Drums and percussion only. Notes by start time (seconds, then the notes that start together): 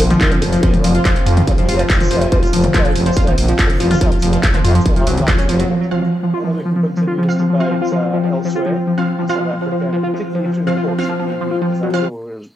0.10 closed hi-hat, mid tom
0.21 kick, clap, closed hi-hat
0.31 closed hi-hat
0.42 open hi-hat
0.53 closed hi-hat
0.63 kick, closed hi-hat
0.74 closed hi-hat, mid tom
0.84 open hi-hat
0.95 closed hi-hat
1.05 kick, clap, closed hi-hat
1.16 clap, closed hi-hat
1.26 open hi-hat
1.37 closed hi-hat, mid tom
1.47 kick, closed hi-hat
1.58 closed hi-hat
1.69 open hi-hat
1.79 closed hi-hat
1.90 kick, clap, closed hi-hat
2.00 closed hi-hat, mid tom
2.11 open hi-hat
2.21 closed hi-hat
2.32 kick, closed hi-hat
2.43 closed hi-hat
2.53 open hi-hat
2.64 closed hi-hat, mid tom
2.74 kick, clap, closed hi-hat
2.85 closed hi-hat
2.96 open hi-hat
3.06 closed hi-hat
3.17 kick, closed hi-hat
3.27 closed hi-hat, mid tom
3.38 open hi-hat
3.48 closed hi-hat
3.59 kick, clap, closed hi-hat
3.70 closed hi-hat
3.80 open hi-hat
3.91 closed hi-hat, mid tom
4.01 kick, closed hi-hat
4.12 closed hi-hat
4.22 open hi-hat
4.33 closed hi-hat
4.43 kick, clap, closed hi-hat
4.54 clap, closed hi-hat, mid tom
4.65 open hi-hat
4.75 closed hi-hat
4.86 kick, closed hi-hat
4.96 closed hi-hat
5.07 open hi-hat
5.17 closed hi-hat, mid tom
5.28 kick, clap, closed hi-hat
5.39 closed hi-hat
5.49 open hi-hat
5.60 closed hi-hat
5.70 closed hi-hat
5.81 closed hi-hat
5.91 closed hi-hat
6.02 closed hi-hat
6.12 closed hi-hat
6.23 closed hi-hat
6.33 closed hi-hat
6.44 closed hi-hat
6.55 closed hi-hat
6.65 closed hi-hat
6.76 closed hi-hat
6.86 closed hi-hat
6.97 closed hi-hat
7.07 closed hi-hat
7.18 closed hi-hat
7.28 closed hi-hat
7.39 closed hi-hat
7.50 closed hi-hat
7.60 closed hi-hat
7.71 closed hi-hat
7.81 closed hi-hat
7.92 closed hi-hat
8.03 closed hi-hat
8.13 closed hi-hat
8.24 closed hi-hat
8.34 closed hi-hat
8.45 closed hi-hat
8.55 closed hi-hat
8.66 closed hi-hat
8.77 closed hi-hat
8.87 closed hi-hat
8.98 closed hi-hat
9.08 closed hi-hat
9.19 closed hi-hat
9.29 closed hi-hat
9.40 closed hi-hat
9.50 closed hi-hat
9.61 closed hi-hat
9.71 closed hi-hat
9.82 closed hi-hat
9.93 closed hi-hat
10.03 closed hi-hat
10.14 closed hi-hat
10.24 closed hi-hat
10.35 closed hi-hat
10.45 closed hi-hat
10.56 closed hi-hat
10.67 closed hi-hat
10.77 closed hi-hat
10.88 closed hi-hat
10.98 closed hi-hat
11.09 closed hi-hat
11.19 closed hi-hat
11.30 closed hi-hat
11.41 closed hi-hat
11.51 closed hi-hat
11.62 closed hi-hat
11.72 closed hi-hat
11.83 closed hi-hat
11.94 closed hi-hat
12.04 closed hi-hat